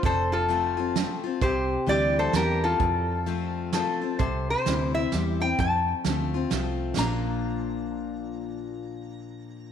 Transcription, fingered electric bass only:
X:1
M:3/4
L:1/8
Q:"Swing" 1/4=130
K:Bb
V:1 name="Fingered electric bass" clef=bass
F,,,6 | C,,2 D,,2 =E,,2 | F,,6 | C,,2 D,,2 =E,,2 |
F,,2 D,,2 C,,2 | B,,,6- | B,,,6 |]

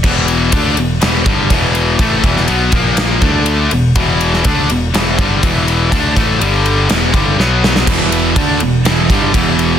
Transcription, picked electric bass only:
X:1
M:4/4
L:1/8
Q:1/4=122
K:Dlyd
V:1 name="Picked electric bass" clef=bass
E,,,2 D,, E,,, E,,, =G,,, E,,,2 | A,,, E,,, B,,, ^A,,,2 D,,2 E,,, | E,,,2 D,, E,,, E,,, z E,,,2 | D,, A,,, =G,,,2 E,,, G,,, B,,,2 |
E,,,2 D,, E,,, E,,, =G,,, E,,,2 |]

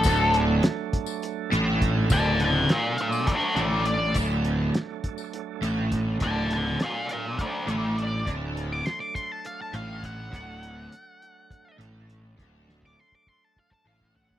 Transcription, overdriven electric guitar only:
X:1
M:7/8
L:1/8
Q:1/4=102
K:D
V:1 name="Overdriven electric guitar" clef=bass
D,,2 z3 A,,2 | D,,2 z3 A,,2 | D,,2 z3 A,,2 | D,,2 z3 A,,2 |
D,,2 z3 A,,2 | D,,2 z3 A,,2 | D,,2 z3 A,,2 |]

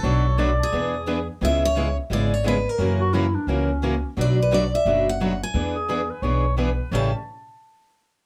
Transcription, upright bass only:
X:1
M:4/4
L:1/8
Q:"Swing" 1/4=174
K:A
V:1 name="Upright bass" clef=bass
B,,,4 E,,4 | C,,4 G,,,4 | F,,4 C,,4 | B,,,4 F,,,4 |
E,,4 B,,,4 | A,,, z6 z |]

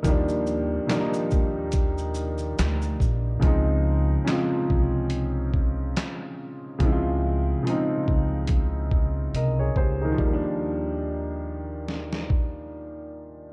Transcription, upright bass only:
X:1
M:4/4
L:1/8
Q:"Swing 16ths" 1/4=71
K:Eb
V:1 name="Upright bass" clef=bass
E,,2 z E,,3 D,, B,,, | _D,,2 z C,,3 z2 | _D,,2 z D,,3 C,, D,, | E,,8 |]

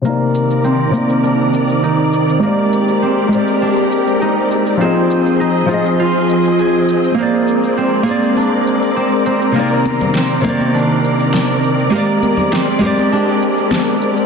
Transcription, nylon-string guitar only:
X:1
M:4/4
L:1/8
Q:1/4=101
K:Cm
V:1 name="Nylon-string guitar"
[C,B,Ed]3 [C,E,B,d]4- [C,E,B,d] | [A,GBcd]3 [A,GBcd]4- [A,GBcd] | [F,FAe]3 [F,FAe]4- [F,FAe] | [B,Acd]3 [B,Acd]4- [B,Acd] |
[C,B,Ed]3 [C,E,B,d]4- [C,E,B,d] | [A,GBcd]3 [A,GBcd]4- [A,GBcd] |]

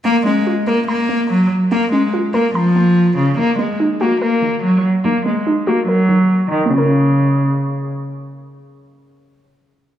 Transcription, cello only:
X:1
M:4/4
L:1/8
Q:1/4=144
K:Bbm
V:1 name="Cello" clef=bass
B, A, z B, B,2 G, z | B, A, z B, F,3 D, | B, A, z B, B,2 G, z | B, A, z B, G,3 E, |
D,6 z2 | z8 |]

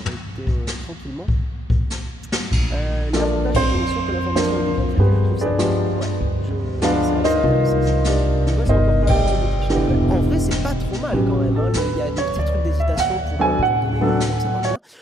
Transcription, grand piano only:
X:1
M:4/4
L:1/8
Q:"Swing" 1/4=98
K:Bb
V:1 name="Grand piano"
z8 | z2 [DABd] [Cc]3 [FB]2 | [=B,G_A=B] [DABd]3 z2 [FBdf] [E_Bce]- | [EBce]2 [DGBd]2 [EBce] [Gdeg]3 |
z4 z A =B ^c | d =e [f^f] _a f3 _d |]
V:2 name="Grand piano"
z8 | z2 [F,B,DA] z3 [F,B,Dc] z | z2 [F,_A,=B,G] z3 [F,A,B,D] z | [E,B,EF]3 z4 [D,=E,_CG]- |
[D,=E,_CG]2 z2 [^F,=B,^CG] z3 | z3 [^F,=B,DA] z [F,B,DA] z2 |]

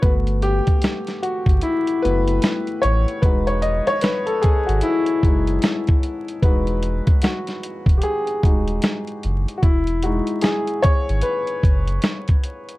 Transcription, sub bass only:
X:1
M:4/4
L:1/16
Q:"Swing 16ths" 1/4=75
K:E
V:1 name="Sub bass" clef=bass
=G,,,3 z4 G,,, z2 F,,,2 z2 A,,, z | E,,,3 z4 G,,, z2 F,,,2 z4 | E,,,3 z4 E,,, z2 D,,,2 z2 F,,, z | E,,,3 z4 G,,, z2 F,,,2 z4 |]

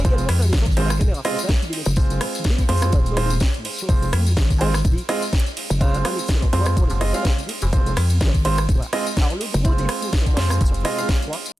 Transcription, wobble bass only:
X:1
M:4/4
L:1/16
Q:"Swing 16ths" 1/4=125
K:Fphr
V:1 name="Wobble bass" clef=bass
F,,,2 z2 A,,,4 E,,, z6 G,,,- | G,,,2 z4 F,,2 E,,,4 z4 | F,,,2 z2 A,,,4 E,,, z6 G,,,- | G,,,2 z4 F,,2 E,,, z6 z |
F,,,2 z2 A,,,4 E,,, z6 G,,,- | G,,,2 z4 F,,2 z8 |]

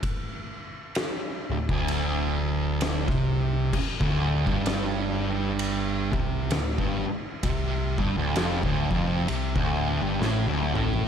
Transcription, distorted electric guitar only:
X:1
M:4/4
L:1/16
Q:"Swing" 1/4=65
K:Dm
V:1 name="Distorted electric guitar" clef=bass
z6 D,, D,,6 C,3 | z D,,2 G,,6- G,, C,2 D,, G,, z2 | C,2 G,, D,, F,, D,, F,,2 C, D,,2 G,, A,, D,, A,,2 |]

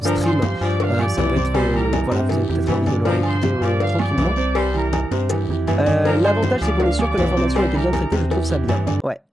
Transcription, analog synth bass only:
X:1
M:4/4
L:1/8
Q:1/4=160
K:Cmix
V:1 name="Analog synth bass" clef=bass
G,,3 G,,3 C,,2- | C,,3 G,,2 F,, G,,2- | G,,3 G,,3 C,,2- | C,,3 G,,2 F,, G,,2- |
G,,3 D,,3 C,,2- | C,,3 E,,3 G,,2 |]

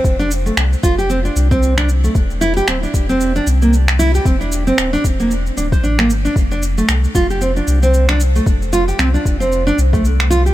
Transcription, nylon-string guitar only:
X:1
M:4/4
L:1/16
Q:"Swing 16ths" 1/4=114
K:F
V:1 name="Nylon-string guitar"
C D z A, z2 F G C D2 C2 D z A, | z2 E G C D2 C2 D z B, z2 E G | C D2 C2 D z B, z2 D c D B, z D | z D z A, z2 F G C D2 C2 D z A, |
z2 F G C D2 C2 D z A, z2 F G |]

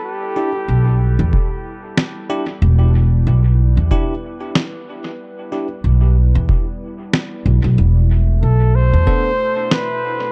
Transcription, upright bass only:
X:1
M:4/4
L:1/16
Q:"Swing 16ths" 1/4=93
K:Em
V:1 name="Upright bass" clef=bass
z4 B,,,3 E,, z8 | E,,,4 B,,,3 E,, z8 | z4 B,,,3 E,, z6 B,,, B,,, | E,,,4 B,,,3 E,, z8 |]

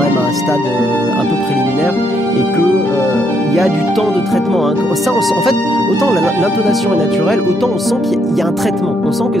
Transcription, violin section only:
X:1
M:4/4
L:1/16
Q:1/4=102
K:Cdor
V:1 name="Violin section"
b4 a4 g3 f3 g2- | g3 a3 g2 f2 g4 z2 | b8 a2 g4 d2- | d6 z8 z2 |]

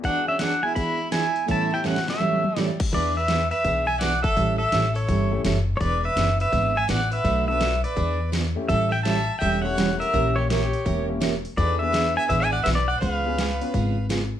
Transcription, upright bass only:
X:1
M:4/4
L:1/8
Q:"Swing" 1/4=166
K:Emix
V:1 name="Upright bass" clef=bass
z8 | z8 | E,,4 B,,,4 | A,,,2 A,,,2 =G,,,2 F,,,2 |
E,,,2 F,,,2 G,,,2 A,,,2 | B,,,4 E,,4 | A,,,4 E,,,4 | ^A,,,4 E,,,4 |
E,,4 A,,,2 B,,,2 | C,,4 G,,,4 |]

